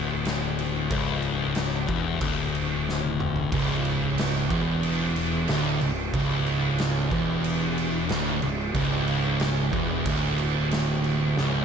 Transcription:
Already playing: picked electric bass D1, distorted electric guitar D2
0.25 snare, crash
0.59 crash
0.90 picked electric bass C#1, distorted electric guitar C#2, kick, crash
1.22 crash
1.55 snare, crash
1.88 picked electric bass E1, distorted electric guitar E2, kick, crash
2.21 picked electric bass D1, distorted electric guitar D2, kick, crash
2.55 crash
2.89 snare
3.04 high tom
3.20 mid tom
3.36 floor tom
3.52 picked electric bass C#1, distorted electric guitar C#2, kick, crash
3.85 crash
4.18 snare, crash
4.50 picked electric bass E1, distorted electric guitar E2, kick, crash
4.83 crash
5.16 crash
5.48 picked electric bass D1, distorted electric guitar D2, snare, crash
5.81 picked electric bass C#1, distorted electric guitar C#2, crash
6.14 picked electric bass C#1, distorted electric guitar C#2, kick, crash
6.46 crash
6.78 snare, crash
7.11 picked electric bass E1, distorted electric guitar E2, kick, crash
7.44 crash
7.78 crash
8.09 picked electric bass D1, distorted electric guitar D2, snare, crash
8.42 picked electric bass C#1, distorted electric guitar C#2, crash
8.74 picked electric bass C#1, distorted electric guitar C#2, kick, crash
9.08 crash
9.40 snare, crash
9.73 picked electric bass E1, distorted electric guitar E2, kick, crash
10.05 picked electric bass D1, distorted electric guitar D2, kick, crash
10.38 crash
10.71 snare, crash
11.04 crash
11.37 picked electric bass C#1, distorted electric guitar C#2, snare

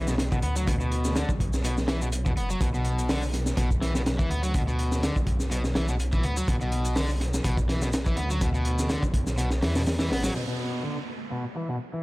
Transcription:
Already playing: detuned saw bass B1
0.07 overdriven electric guitar B2, snare, shaker
0.18 snare, closed hi-hat, shaker
0.32 overdriven electric guitar B2, kick, shaker
0.42 detuned saw bass D2, overdriven electric guitar B3, closed hi-hat
0.56 overdriven electric guitar F#3, closed hi-hat, shaker
0.67 overdriven electric guitar B2, kick, closed hi-hat, shaker
0.80 overdriven electric guitar B2, shaker
0.92 closed hi-hat
1.05 snare, shaker
1.16 overdriven electric guitar D3, snare, closed hi-hat, shaker
1.29 detuned saw bass B1, kick, shaker
1.40 kick, closed hi-hat
1.53 snare, shaker
1.64 overdriven electric guitar B2, closed hi-hat, shaker
1.77 snare, shaker
1.88 overdriven electric guitar E3, snare, closed hi-hat
2.02 overdriven electric guitar B2, shaker
2.12 closed hi-hat, shaker
2.26 detuned saw bass E2, overdriven electric guitar B2, kick, shaker
2.37 detuned saw bass F#1, overdriven electric guitar B3, closed hi-hat
2.50 overdriven electric guitar F#3, shaker
2.61 detuned saw bass B1, overdriven electric guitar B2, kick, closed hi-hat, shaker
2.74 overdriven electric guitar B2, shaker
2.85 closed hi-hat
2.99 closed hi-hat, shaker
3.09 overdriven electric guitar D3, snare, open hi-hat, shaker
3.23 shaker
3.34 snare, closed hi-hat
3.46 snare, shaker
3.57 detuned saw bass B1, overdriven electric guitar B2, kick, closed hi-hat, shaker
3.71 kick, shaker
3.81 overdriven electric guitar E3, snare, closed hi-hat
3.95 overdriven electric guitar B2, snare, shaker
4.06 snare, closed hi-hat, shaker
4.19 overdriven electric guitar E3, kick, shaker
4.30 detuned saw bass D2, overdriven electric guitar B3, closed hi-hat
4.43 overdriven electric guitar F#3, closed hi-hat, shaker
4.54 overdriven electric guitar B2, kick, closed hi-hat, shaker
4.67 overdriven electric guitar B2, shaker
4.79 closed hi-hat
4.92 snare, shaker
5.03 overdriven electric guitar D3, snare, closed hi-hat, shaker
5.16 detuned saw bass B1, kick, shaker
5.27 kick, closed hi-hat
5.40 snare, shaker
5.51 overdriven electric guitar B2, closed hi-hat, shaker
5.64 snare, shaker
5.75 overdriven electric guitar E3, snare, closed hi-hat
5.88 overdriven electric guitar B2, shaker
5.99 closed hi-hat, shaker
6.12 overdriven electric guitar E3, kick, shaker
6.23 detuned saw bass D2, overdriven electric guitar B3, closed hi-hat
6.37 overdriven electric guitar F#3, shaker
6.48 detuned saw bass B1, overdriven electric guitar B2, kick, closed hi-hat, shaker
6.61 overdriven electric guitar B2, shaker
6.72 closed hi-hat
6.85 closed hi-hat, shaker
6.96 overdriven electric guitar D3, snare, open hi-hat, shaker
7.09 shaker
7.21 snare, closed hi-hat
7.34 snare, shaker
7.44 detuned saw bass B1, overdriven electric guitar B2, kick, closed hi-hat, shaker
7.57 kick, shaker
7.69 overdriven electric guitar E3, snare, closed hi-hat
7.82 overdriven electric guitar B2, snare, shaker
7.93 snare, closed hi-hat, shaker
8.06 overdriven electric guitar E3, kick, shaker
8.17 detuned saw bass D2, overdriven electric guitar B3, closed hi-hat
8.30 overdriven electric guitar F#3, closed hi-hat, shaker
8.41 overdriven electric guitar B2, kick, closed hi-hat, shaker
8.54 overdriven electric guitar B2, shaker
8.65 closed hi-hat
8.79 snare, shaker
8.90 overdriven electric guitar D3, snare, closed hi-hat, shaker
9.03 detuned saw bass B1, kick, shaker
9.14 kick, closed hi-hat
9.27 snare, shaker
9.38 overdriven electric guitar B2, closed hi-hat, shaker
9.51 snare, shaker
9.62 detuned saw bass E2, overdriven electric guitar E3, snare, open hi-hat
9.75 overdriven electric guitar B2, snare, open hi-hat, shaker
9.86 snare, open hi-hat, shaker
9.99 overdriven electric guitar E3, snare, open hi-hat, shaker
10.11 detuned saw bass A1, overdriven electric guitar B3, snare, open hi-hat
10.24 overdriven electric guitar F#3, snare, open hi-hat, shaker
10.35 overdriven electric guitar B2, downlifter
10.48 overdriven electric guitar B2
10.83 overdriven electric guitar D3
11.31 overdriven electric guitar B2
11.56 overdriven electric guitar E3
11.69 overdriven electric guitar B2
11.94 overdriven electric guitar E3

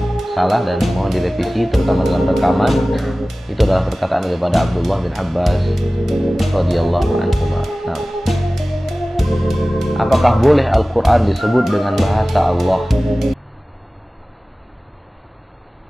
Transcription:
Already playing: fingered electric bass A#1, tonewheel organ G#4
0.19 ride
0.50 tonewheel organ G#4, ride
0.80 fingered electric bass A#1, tonewheel organ F4, snare, ride
1.11 tonewheel organ D#4, ride
1.43 tonewheel organ F4, ride
1.74 fingered electric bass A#1, tonewheel organ C#3 G#3 C4 A#4, kick, ride
2.05 ride
2.36 ride
2.67 fingered electric bass A#1, snare, ride
2.98 tonewheel organ C#3 G#3 C4, ride
3.30 ride
3.60 fingered electric bass A#1, kick, ride
3.91 ride
4.22 ride
4.53 fingered electric bass A#1, snare, ride
4.84 ride
5.15 ride
5.46 fingered electric bass F#1, tonewheel organ F3 G#3 A#3, kick, ride
5.77 ride
6.08 tonewheel organ C#4, ride
6.39 fingered electric bass F#1, tonewheel organ D#4, snare, ride
6.71 tonewheel organ F4, ride
6.99 tonewheel organ F3 G#3 G4, kick, ride
7.04 tonewheel organ A#3 G#4
7.33 fingered electric bass F#1, kick, snare, ride
7.64 ride
7.95 tonewheel organ G#4, ride
8.25 fingered electric bass F#1, tonewheel organ F4, snare, ride
8.57 tonewheel organ D#4, ride
8.88 tonewheel organ F4, ride
9.19 fingered electric bass F1, tonewheel organ D#3 F#3 A3 C5, kick, ride
9.50 ride
9.81 ride
10.12 fingered electric bass F1, snare, ride
10.43 ride
10.74 kick, ride
11.05 fingered electric bass F1, kick, ride
11.36 tonewheel organ F5, ride
11.67 tonewheel organ D#5, ride
11.96 fingered electric bass F1, tonewheel organ G#4, snare, ride
12.00 tonewheel organ A4
12.29 ride
12.60 ride
12.90 fingered electric bass A#1, tonewheel organ C#3 G#3 C4 D#4, kick, ride
13.21 tonewheel organ C#4, ride

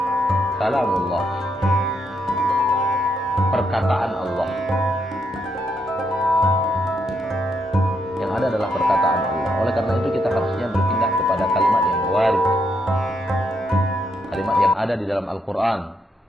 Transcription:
Already playing: tanpura C2 G2 C3, santur B4 D5
0.07 tabla na
0.29 santur D5, tabla na, tabla ge
0.44 tanpura C2
0.52 santur C5
0.73 santur B4, tabla te
0.84 tabla te
0.96 tanpura G2, tabla ke
1.07 tabla te
1.18 santur D5, tabla na, tabla ge
1.40 santur C5, tabla te
1.52 tanpura C3, santur C5
1.60 tanpura G2, santur B4, tabla tin, tabla ge
2.06 tabla te
2.16 tanpura C3, tabla te
2.28 santur B5, tabla ke
2.37 santur D6, tabla te
2.49 santur C6, tabla tin
2.59 santur A5
2.69 tanpura C3, santur B5, tabla na
2.80 santur G5
2.92 santur A5, tabla tin
3.04 santur B5
3.16 tabla na
3.27 tanpura C2
3.37 santur F#5, tabla na, tabla ge
3.60 tabla ge
3.80 tanpura G2, santur E5, tabla tin, tabla ge
4.26 santur C5, tabla te
4.34 tanpura C3, tabla te
4.48 tabla ke
4.58 tabla te
4.69 santur B4, tabla tin, tabla ge
4.87 tanpura C3
5.12 tabla te
5.23 tabla te
5.34 santur F#5, tabla ke
5.41 tanpura C2, tabla te
5.45 santur G5
5.55 santur A5, tabla tin
5.68 santur G5
5.77 santur F#5
5.87 santur E5
5.95 tanpura G2, santur G5, tabla tin
6.11 santur B5
6.21 tabla na
6.43 santur F#5, tabla na, tabla ge
6.48 tanpura C3
6.64 tabla te
6.75 tabla ge
6.87 santur E5, tabla te
6.98 tanpura C3, tabla te
7.09 tabla ke
7.20 santur D5, tabla te
7.30 santur C5, tabla na, tabla ge
7.52 tanpura C2, tabla te
7.74 santur B4, tabla tin, tabla ge
8.11 tanpura G2
8.17 tabla te
8.27 tabla te
8.38 santur D5, tabla ke
8.49 santur C5, tabla te
8.60 santur C6, tabla tin
8.64 tanpura C3
8.71 santur B5
8.80 santur A5 B5, tabla na
8.94 santur G5
9.03 santur F#5, tabla tin
9.16 tanpura C3, santur E5
9.24 tabla na
9.46 santur F#5, tabla na, tabla ge
9.70 tanpura C2
9.89 santur E5, tabla tin, tabla ge
10.26 tanpura G2, santur D5
10.31 santur C5, tabla na, tabla ge
10.53 tabla te
10.74 tanpura C3, santur B4, tabla tin, tabla ge
10.81 santur B4
10.88 santur B4
10.94 santur B4
11.01 santur B4
11.07 santur B4
11.13 santur B4
11.18 santur B4, tabla te
11.25 tanpura C3, santur B4, tabla te
11.38 santur A5, tabla ke
11.49 santur B5, tabla te
11.61 santur C6, tabla tin
11.72 santur B5
11.82 tanpura C2, santur A5
11.93 santur G5
12.03 santur A5, tabla tin
12.14 santur B5
12.25 tabla na
12.35 tanpura G2
12.45 santur F#5, tabla na, tabla ge
12.87 tanpura C3, santur E5, tabla na, tabla ge
13.09 tabla ge
13.28 santur C5, tabla na, tabla ge
13.40 tanpura C3
13.51 tabla te
13.69 santur B4, tabla tin, tabla ge
13.93 tanpura C2
14.14 tabla te
14.24 tabla te
14.33 santur G5, tabla ke
14.43 tanpura G2, santur B5, tabla te
14.54 santur D6, tabla tin
14.65 santur C6

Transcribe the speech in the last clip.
kalamullah perkataan Allah. Yang ada adalah perkataan Allah. Oleh karena itu kita harusnya berpindah kepada kalimat yang warid. Kalimat yang ada di dalam Al-Quran.